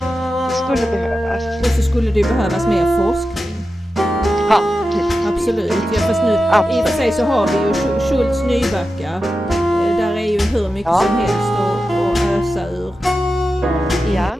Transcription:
Already playing: upright bass F2, grand piano G#3 A#3 C#4 D#4 C5, tenor saxophone C4
0.48 snare
0.73 upright bass D#2, tenor saxophone A#3, brush sweep, snare
1.60 upright bass C#2, snare, hi-hat pedal
2.22 grand piano G#3 A#3 C4 D#4 F4, snare
2.47 upright bass C2, brush sweep, snare
2.51 tenor saxophone F4
3.34 upright bass F2, snare, hi-hat pedal
3.95 grand piano G#3 A#3 C4 D#4 F4, tenor saxophone G4, snare
4.21 upright bass D#2, tenor saxophone G#4, brush sweep, snare
4.83 tenor saxophone F4
5.09 upright bass F2, snare, hi-hat pedal
5.70 grand piano G#3 A#3 C#4 E4 G#4, snare
5.96 upright bass F#2, brush sweep, snare
6.00 tenor saxophone E4
6.83 upright bass E2, tenor saxophone D#4, snare, hi-hat pedal
7.43 grand piano E3 G#3 A#3 C#4 F#4, snare
7.71 upright bass C#2, tenor saxophone C#4, brush sweep, snare
8.61 upright bass F#2, snare, hi-hat pedal
9.21 grand piano G#3 A#3 C4 D#4 G4, snare
9.49 upright bass F2, tenor saxophone F4, brush sweep, snare
10.39 upright bass D#2, snare, hi-hat pedal
10.66 upright bass C2
10.95 upright bass G#1
10.99 grand piano G#3 A#3 C4 D#4 G4, tenor saxophone G4, snare
11.23 upright bass A#1
11.27 tenor saxophone G#4, brush sweep, snare
11.89 tenor saxophone F4
12.12 upright bass C2, snare, hi-hat pedal
13.00 upright bass C#2, brush sweep, snare
13.05 tenor saxophone F#4
13.62 grand piano E3 B3 C#4 D#4 G#4
13.89 upright bass B1, snare, hi-hat pedal

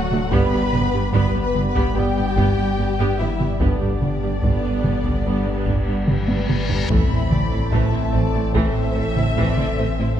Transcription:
Already playing: sub bass D1, analog synth pad F#3 A3 A4 D5, french horn section F#3, violin section F#4 F#5
0.11 cello section D2, viola section A3 F#4, taiko mid
0.30 sub bass G1, double bass section G1, cello section G2, analog synth pad G3 B3 G4 D5, trombone section G3 B3, french horn section B3, viola section B3 G4, violin section B4 B5, taiko
0.52 cello section G2, viola section B3 G4
0.72 double bass section G1, cello section G2, viola section B3 G4, taiko mid
0.93 cello section G2, viola section B3 G4
1.13 double bass section G1, cello section G2, french horn section B3, viola section B3 G4, violin section B4 B5, taiko
1.34 cello section G2, viola section B3 G4
1.41 french horn section B3, violin section B4 B5
1.54 double bass section G1, cello section G2, viola section B3 G4, taiko mid
1.68 french horn section B3, violin section B4 B5
1.75 cello section G2, viola section B3 G4, taiko
1.95 double bass section G1, cello section G2, french horn section G3, trombone section G3 B3, viola section B3 G4, violin section G4 G5
2.17 cello section G2, viola section B3 G4
2.37 double bass section G1, cello section G2, viola section B3 G4, taiko
2.58 cello section G2, viola section B3 G4
2.78 double bass section G1, cello section G2, viola section B3 G4
3.00 cello section G2, viola section B3 G4
3.19 double bass section G1, cello section G2, french horn section E3, viola section B3 G4, violin section E4 E5
3.40 cello section G2, viola section B3 G4, taiko mid
3.60 double bass section G1, sub bass G1, cello section G2, french horn section D3, analog synth pad G3 B3 G4 D5, trombone section G3 B3, viola section B3 G4, violin section D4 D5, taiko, reverse cymbal
3.81 cello section G2, viola section B3 G4
4.02 double bass section G1, cello section G2, viola section B3 G4, taiko mid
4.23 cello section G2, viola section B3 G4
4.42 double bass section G1, cello section G2, viola section B3, taiko
4.64 cello section G2
4.84 double bass section G1, cello section G2, taiko mid
5.04 cello section G2, taiko
5.25 double bass section G1, cello section G2, trombone section G3 B3, viola section B3
5.46 cello section G2
5.52 viola section B3
5.66 double bass section G1, cello section G2, taiko
5.80 viola section B3
5.87 cello section G2
6.08 double bass section G1, cello section G2, viola section G3, violin section B4, taiko mid
6.28 cello section G2, taiko high
6.49 double bass section G1, cello section G2, taiko mid
6.69 cello section G2, taiko low
6.89 double bass section A1, sub bass A1, cello section A2, trombone section A2 A3, viola section E3 A3, analog synth pad E3 C4 A4 C5, french horn section C4 A4, violin section E5 B5, taiko, sub drop
7.11 cello section A2, viola section C4 E4
7.31 double bass section A1, cello section A2, viola section A3 C4, violin section D5, taiko mid
7.52 cello section A2, viola section C4 E4
7.72 double bass section A1, cello section A2, viola section E3 A3, violin section E5 A5, taiko
7.93 cello section A2, viola section C4 E4
8.13 double bass section A1, cello section A2, viola section A3 C4, violin section D5
8.34 cello section A2, viola section C4 E4
8.53 double bass section A1, cello section A2, viola section E3 A3, violin section C5 E5, taiko
8.95 double bass section A1, cello section A2, viola section A3 C4, violin section A4
9.17 cello section A2, viola section C4 E4, taiko mid
9.37 double bass section A1, cello section A2, viola section E3 A3, violin section D5, taiko
9.58 cello section A2, viola section C4 E4, taiko mid
9.77 double bass section A1, cello section A2, viola section A3 C4, violin section C5
9.98 cello section A2, viola section C4 E4

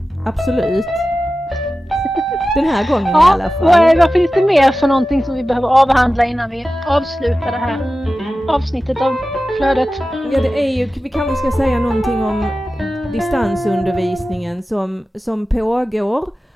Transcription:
0.10 upright bass F1
0.34 upright bass F1
0.39 clean electric guitar E5
0.48 upright bass C2
0.63 clean electric guitar E5
0.74 upright bass C2
0.87 upright bass C2, clean electric guitar F5
1.12 upright bass C2
1.25 upright bass D2
1.50 upright bass D2, clean electric guitar D5
1.63 upright bass E1
1.89 upright bass B1, clean electric guitar G5
2.02 upright bass B1
2.16 clean electric guitar G5
2.28 upright bass B1
2.41 upright bass G#1, clean electric guitar A5
2.66 upright bass G#1
2.80 upright bass E1
3.05 upright bass B1, clean electric guitar G5
3.19 upright bass A1
3.43 upright bass A1, clean electric guitar D5
3.56 upright bass E2
3.81 upright bass C#2
3.94 upright bass D2, clean electric guitar C5
4.19 upright bass A2
4.32 upright bass C3, clean electric guitar E5
4.57 upright bass D2, clean electric guitar D5
4.71 upright bass E1
4.96 upright bass B1
5.10 upright bass B1
5.34 upright bass B1
5.48 upright bass G#1
5.73 upright bass G#1
5.87 upright bass E1
6.12 upright bass B1
6.25 upright bass A1
6.51 upright bass A1
6.64 upright bass E2, clean electric guitar E4
6.88 upright bass E2
7.02 upright bass E2
7.26 upright bass E2
7.40 upright bass G2, clean electric guitar E4
7.64 upright bass G2, clean electric guitar D4
7.78 upright bass E2, clean electric guitar C4
8.03 upright bass E2, clean electric guitar A3
8.16 upright bass E2, clean electric guitar A3
8.42 upright bass E2
8.56 upright bass D2
8.81 upright bass D2
8.94 upright bass A1, clean electric guitar C5
9.19 upright bass A1
9.23 clean electric guitar D5
9.33 upright bass A1, clean electric guitar C5
9.49 clean electric guitar A4
9.58 upright bass A1, clean electric guitar G4
9.72 upright bass E2, clean electric guitar A4
9.88 clean electric guitar G4
9.96 upright bass E2
10.01 clean electric guitar E4
10.10 upright bass E2, clean electric guitar D#4
10.25 clean electric guitar D4
10.36 upright bass E2, clean electric guitar A3
10.49 upright bass G2
10.75 upright bass G2
10.88 upright bass E2
11.13 upright bass E2, clean electric guitar D5
11.25 upright bass E2, clean electric guitar C5
11.51 upright bass E2, clean electric guitar A4
11.64 upright bass D2, clean electric guitar C5
11.88 upright bass D2, clean electric guitar A4
12.01 upright bass A1, clean electric guitar G4
12.27 upright bass A1, clean electric guitar E4
12.40 upright bass D2, clean electric guitar G4
12.65 upright bass D2, clean electric guitar E4
12.79 upright bass A2, clean electric guitar D#4
13.03 upright bass A2, clean electric guitar D4
13.16 upright bass A2, clean electric guitar F4
13.42 upright bass A2
13.55 upright bass C3
13.80 upright bass C3
13.94 upright bass A2
14.19 upright bass A2
14.32 upright bass A2

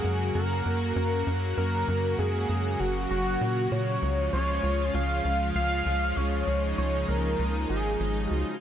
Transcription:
Already playing: analog synth pad C#3 F#3 A#3 F#4, analog synth lead G#4
0.04 analog synth bass F#2
0.35 analog synth bass F#2, analog synth lead A#4
0.66 analog synth bass F#2
0.96 analog synth bass F#2, analog synth lead A#4
1.27 analog synth bass F#2
1.57 analog synth bass F#2, analog synth lead A#4
1.88 analog synth bass F#2
2.19 analog synth bass F#2, analog synth lead G#4
2.49 analog synth bass F#2
2.80 analog synth bass F#1, analog synth lead F#4
3.10 analog synth bass F#1, analog synth lead F#4
3.41 analog synth bass A#2
3.72 analog synth bass A#2, analog synth lead C#5
4.02 analog synth bass C#2, analog synth pad F3 G#3 F4
4.33 analog synth bass C#2, analog synth lead C#5
4.63 analog synth bass C#2
4.94 analog synth bass C#2, analog synth lead F5
5.25 analog synth bass C#2
5.55 analog synth bass C#2, analog synth lead F5
5.86 analog synth bass C#2
6.17 analog synth bass C#2, analog synth lead C#5
6.47 analog synth bass C#2, analog synth pad D#4
6.78 analog synth bass C#2, analog synth lead C#5
7.08 analog synth bass C#2, analog synth lead A#4
7.39 analog synth bass C#2
7.70 analog synth bass G#1, analog synth lead G#4
8.00 analog synth bass G#1
8.31 analog synth bass C#2, analog synth lead F#4

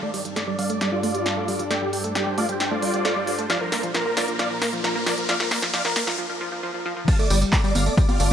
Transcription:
Already playing: analog synth pad G2 G3 D4 A4 D5, riser
0.03 synth arpeggio sound A3, supersaw synth D5
0.14 synth arpeggio sound G3, supersaw synth D5, open hi-hat
0.25 synth arpeggio sound G3, closed hi-hat
0.36 synth arpeggio sound A3, supersaw synth D5, snare, closed hi-hat
0.47 synth arpeggio sound G3, supersaw synth D5
0.59 synth arpeggio sound G3, supersaw synth D5 F5, open hi-hat
0.70 synth arpeggio sound A3, supersaw synth D5, closed hi-hat
0.81 synth arpeggio sound G3, supersaw synth D5, snare, closed hi-hat
0.92 synth arpeggio sound G3, supersaw synth F4 D5
1.03 synth arpeggio sound A3, open hi-hat
1.15 synth arpeggio sound G3, closed hi-hat
1.26 synth arpeggio sound G3, snare, closed hi-hat
1.37 synth arpeggio sound A3
1.48 synth arpeggio sound G3, open hi-hat
1.59 synth arpeggio sound G3, closed hi-hat
1.71 synth arpeggio sound A3, analog synth pad C5, supersaw synth D5 G5, snare, closed hi-hat
1.82 synth arpeggio sound G3, supersaw synth G4
1.93 synth arpeggio sound G3, supersaw synth G4, open hi-hat
2.04 synth arpeggio sound A3, closed hi-hat
2.15 synth arpeggio sound G3, supersaw synth G4, snare, closed hi-hat
2.27 synth arpeggio sound G3, supersaw synth G4
2.38 synth arpeggio sound A3, supersaw synth F4 D5, open hi-hat
2.49 synth arpeggio sound G3, supersaw synth G4, closed hi-hat
2.60 synth arpeggio sound G3, supersaw synth G4, snare, closed hi-hat
2.71 synth arpeggio sound A3, supersaw synth F4 D5
2.82 synth arpeggio sound G3, open hi-hat
2.94 synth arpeggio sound G3, closed hi-hat
3.05 synth arpeggio sound A3, snare, closed hi-hat
3.16 synth arpeggio sound G3
3.27 synth arpeggio sound G3, open hi-hat
3.39 synth arpeggio sound A3, closed hi-hat
3.50 analog synth pad A#2 A#3 F4, synth arpeggio sound F3, supersaw synth D5 F5, snare, closed hi-hat
3.61 synth arpeggio sound F3, supersaw synth A#4
3.72 synth arpeggio sound A#3, supersaw synth A#4, snare, open hi-hat
3.83 synth arpeggio sound F3, closed hi-hat
3.94 synth arpeggio sound F3, supersaw synth A#4, snare, closed hi-hat
4.06 synth arpeggio sound A#3, supersaw synth A#4
4.17 synth arpeggio sound F3, supersaw synth A#4 D5, snare, open hi-hat
4.28 synth arpeggio sound F3, supersaw synth A#4, closed hi-hat
4.39 synth arpeggio sound F3, supersaw synth D5 F5, snare, closed hi-hat
4.50 synth arpeggio sound F3, supersaw synth A#4
4.61 synth arpeggio sound A#3, supersaw synth A#4, snare, open hi-hat
4.73 synth arpeggio sound F3, closed hi-hat
4.84 synth arpeggio sound F3, supersaw synth A#4, snare, closed hi-hat
4.95 synth arpeggio sound A#3, supersaw synth A#4
5.06 synth arpeggio sound F3, supersaw synth A#4 D5, snare, open hi-hat
5.17 synth arpeggio sound F3, supersaw synth A#4, closed hi-hat
5.29 synth arpeggio sound F3, supersaw synth D5 F5, snare, closed hi-hat
5.40 synth arpeggio sound F3, supersaw synth A#4, snare
5.51 synth arpeggio sound A#3, supersaw synth A#4, snare, open hi-hat
5.62 synth arpeggio sound F3, snare, closed hi-hat
5.74 synth arpeggio sound F3, supersaw synth D5 F5, snare, closed hi-hat
5.85 synth arpeggio sound F3, supersaw synth A#4, snare
5.96 synth arpeggio sound A#3, supersaw synth A#4, snare, open hi-hat
6.07 synth arpeggio sound F3, snare, closed hi-hat
6.18 synth arpeggio sound F3
6.30 synth arpeggio sound F3
6.41 synth arpeggio sound F3
6.52 synth arpeggio sound F3
6.63 synth arpeggio sound F3
6.74 synth arpeggio sound F3
6.85 synth arpeggio sound F3
6.97 synth arpeggio sound F3
7.08 synth arpeggio sound G3, supersaw synth F5 A5, kick, closed hi-hat, tambourine, crash
7.19 synth arpeggio sound A3, supersaw synth D5, closed hi-hat, tambourine
7.30 analog synth bass G1, synth arpeggio sound G3, supersaw synth D5, open hi-hat, tambourine
7.42 synth arpeggio sound G3, closed hi-hat, tambourine
7.53 synth arpeggio sound A3, supersaw synth D5, kick, clap, closed hi-hat, tambourine
7.64 synth arpeggio sound G3, supersaw synth D5, closed hi-hat, tambourine
7.75 analog synth bass G1, synth arpeggio sound G3, supersaw synth D5 F5, open hi-hat, tambourine, high conga
7.86 synth arpeggio sound A3, supersaw synth D5, closed hi-hat, tambourine
7.97 synth arpeggio sound G3, supersaw synth D5, kick, closed hi-hat, tambourine
8.09 synth arpeggio sound G3, supersaw synth F4 D5, closed hi-hat, tambourine, high conga
8.20 analog synth bass G1, synth arpeggio sound A3, open hi-hat, tambourine

